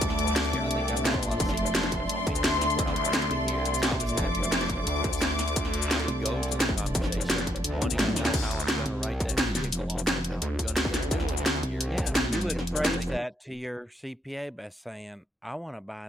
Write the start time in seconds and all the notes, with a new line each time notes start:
Already playing: A3 D4 A4 D5 E5 A5 D6
0.01 D2, kick, closed hi-hat, cabasa
0.10 snare
0.19 closed hi-hat
0.27 cabasa
0.36 snare, closed hi-hat, cabasa
0.45 closed hi-hat
0.53 C2, closed hi-hat
0.71 closed hi-hat
0.88 closed hi-hat, cabasa
0.97 closed hi-hat, cabasa
1.05 C6, snare, closed hi-hat, cabasa
1.13 B1, kick
1.23 closed hi-hat, cabasa
1.31 closed hi-hat, cabasa
1.40 F1, kick, closed hi-hat, cabasa
1.49 snare
1.57 closed hi-hat
1.66 cabasa
1.75 F1, snare, closed hi-hat, cabasa
1.83 snare, closed hi-hat
1.92 kick, closed hi-hat
2.09 closed hi-hat
2.27 D2, kick, closed hi-hat, cabasa
2.35 closed hi-hat, cabasa
2.44 snare, closed hi-hat, cabasa
2.61 snare, closed hi-hat, cabasa
2.70 closed hi-hat, cabasa
2.79 D2 C6, kick, closed hi-hat, cabasa
2.87 snare
2.96 closed hi-hat
3.05 cabasa
3.13 snare, closed hi-hat, cabasa
3.22 closed hi-hat
3.31 C2, closed hi-hat
3.48 closed hi-hat
3.65 closed hi-hat, cabasa
3.74 closed hi-hat, cabasa
3.83 D6, snare, closed hi-hat, cabasa
3.91 B1, kick
4.00 closed hi-hat, cabasa
4.09 closed hi-hat, cabasa
4.17 F1, kick, closed hi-hat, cabasa
4.35 closed hi-hat
4.44 cabasa
4.52 F1, snare, closed hi-hat, cabasa
4.61 snare, closed hi-hat
4.70 kick, closed hi-hat
4.87 D2, closed hi-hat
5.04 kick, closed hi-hat, cabasa
5.13 closed hi-hat, cabasa
5.22 snare, closed hi-hat, cabasa
5.39 snare, closed hi-hat, cabasa
5.48 closed hi-hat, cabasa
5.56 D2, kick, closed hi-hat, cabasa
5.65 snare
5.74 closed hi-hat
5.82 cabasa
5.91 snare, closed hi-hat, cabasa
6.00 closed hi-hat
6.08 C2, closed hi-hat
6.26 closed hi-hat
6.43 closed hi-hat, cabasa
6.52 closed hi-hat, cabasa
6.60 snare, closed hi-hat, cabasa
6.69 kick
6.78 closed hi-hat, cabasa
6.86 closed hi-hat, cabasa
6.95 F1, kick, closed hi-hat, cabasa
7.04 snare
7.12 closed hi-hat
7.21 cabasa
7.30 F1, snare, closed hi-hat, cabasa
7.38 snare, closed hi-hat, cabasa
7.47 kick, closed hi-hat
7.56 closed hi-hat
7.64 D2, closed hi-hat
7.82 kick, closed hi-hat, high tom, cabasa
7.90 closed hi-hat, cabasa
7.99 A1, snare, closed hi-hat, mid tom, cabasa
8.08 mid tom
8.16 D2, snare, closed hi-hat, cabasa
8.25 snare, closed hi-hat, cabasa
8.34 D2, kick, closed hi-hat, crash, cabasa
8.42 snare
8.51 closed hi-hat
8.60 cabasa
8.68 snare, closed hi-hat, cabasa
8.86 C2, closed hi-hat
9.03 closed hi-hat
9.20 kick, closed hi-hat, cabasa
9.29 closed hi-hat, cabasa
9.38 snare, closed hi-hat, cabasa
9.55 snare, closed hi-hat, cabasa
9.64 closed hi-hat, cabasa
9.72 F1, closed hi-hat, cabasa
9.90 closed hi-hat
9.98 cabasa
10.07 F1, snare, closed hi-hat, cabasa
10.25 closed hi-hat
10.42 D2, closed hi-hat
10.59 kick, closed hi-hat, cabasa
10.68 closed hi-hat, cabasa
10.77 snare, closed hi-hat, cabasa
10.85 kick
10.94 snare, closed hi-hat, cabasa
11.03 closed hi-hat, cabasa
11.11 D2, kick, closed hi-hat, cabasa
11.20 snare
11.29 closed hi-hat
11.37 cabasa
11.46 snare, closed hi-hat, cabasa
11.63 C2, closed hi-hat
11.81 closed hi-hat
11.98 kick, closed hi-hat, cabasa
12.07 closed hi-hat, cabasa
12.15 snare, closed hi-hat, cabasa
12.33 snare, closed hi-hat, cabasa
12.41 closed hi-hat, cabasa
12.50 F1, closed hi-hat, cabasa
12.59 snare
12.67 closed hi-hat
12.76 cabasa
12.85 F1, snare, closed hi-hat, cabasa
12.93 snare, cabasa
13.02 closed hi-hat